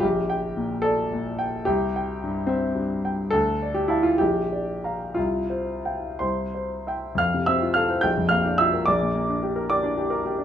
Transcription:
0.00 A#1 G4
0.30 G5
0.57 A#2
0.82 A4 D5
1.13 A#2
1.39 G5
1.65 C2 G4
1.96 G5
2.23 G2
2.47 C4 E5
2.75 G2
3.05 G5
3.30 D2 A4
3.63 D5
3.75 G4
3.88 E4 F5 A5
4.03 F4
4.18 A#1 G4
4.52 D5
4.84 F5 A#5
5.14 C2 F4
5.50 C5
5.85 F5 G5
6.19 C2 C5 C6
6.54 C5
6.87 E5 G5
7.15 F2 F5 F6
7.34 C3
7.46 C4 E5 E6
7.62 F4
7.74 A4 F5 F6
7.89 C5
8.01 A#1 G5 G6
8.17 F2
8.29 A#3 F5 F6
8.46 D4
8.58 F4 E5 E6
8.74 A#4
8.86 A#1 D5 D6
9.02 A#2
9.15 A#3
9.29 D4
9.43 G4
9.56 A#4
9.70 G4 D5 D6
9.83 D4
9.97 G4
10.10 A#4
10.26 G4
10.38 D4

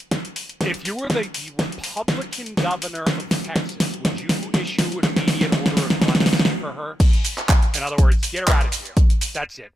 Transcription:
0.00 closed hi-hat
0.11 kick, snare, closed hi-hat
0.25 closed hi-hat
0.36 open hi-hat
0.49 closed hi-hat
0.61 kick, snare, closed hi-hat
0.74 closed hi-hat
0.85 open hi-hat
0.99 closed hi-hat
1.10 kick, snare, closed hi-hat
1.23 closed hi-hat
1.34 open hi-hat
1.48 closed hi-hat
1.59 kick, snare, closed hi-hat
1.72 closed hi-hat
1.84 open hi-hat
1.97 closed hi-hat
2.08 kick, snare, closed hi-hat
2.21 closed hi-hat
2.33 open hi-hat
2.46 closed hi-hat
2.57 kick, snare, open hi-hat
2.71 closed hi-hat
2.82 open hi-hat
2.95 closed hi-hat
3.06 kick, snare, closed hi-hat
3.20 closed hi-hat
3.31 snare, open hi-hat
3.44 closed hi-hat
3.56 kick, snare, closed hi-hat
3.69 closed hi-hat
3.80 snare, open hi-hat
3.94 closed hi-hat
4.05 kick, snare, closed hi-hat
4.18 closed hi-hat
4.29 snare, open hi-hat
4.43 closed hi-hat
4.54 kick, snare, closed hi-hat
4.67 closed hi-hat
4.79 snare, open hi-hat
4.92 closed hi-hat
5.03 kick, snare, closed hi-hat
5.16 snare, closed hi-hat
5.28 snare, open hi-hat
5.41 snare, closed hi-hat
5.52 kick, snare, closed hi-hat
5.66 snare, closed hi-hat
5.77 snare, open hi-hat
5.90 snare, closed hi-hat
6.02 kick, snare, closed hi-hat
6.08 snare
6.15 snare, closed hi-hat
6.20 snare
6.26 snare, open hi-hat
6.33 snare
6.39 snare, closed hi-hat
6.45 snare
7.00 kick, closed hi-hat, crash, shaker
7.13 closed hi-hat, shaker
7.25 open hi-hat, shaker
7.38 clap, closed hi-hat, shaker
7.49 kick, clap, closed hi-hat, shaker
7.62 closed hi-hat, shaker
7.74 open hi-hat, shaker
7.87 closed hi-hat, shaker
7.98 kick, closed hi-hat, shaker
8.12 closed hi-hat, shaker
8.23 open hi-hat, shaker
8.36 closed hi-hat, shaker
8.48 kick, clap, closed hi-hat, shaker
8.61 closed hi-hat, shaker
8.72 open hi-hat, shaker
8.85 closed hi-hat, shaker
8.97 kick, closed hi-hat, shaker
9.10 closed hi-hat, shaker
9.21 open hi-hat, shaker
9.35 closed hi-hat, shaker

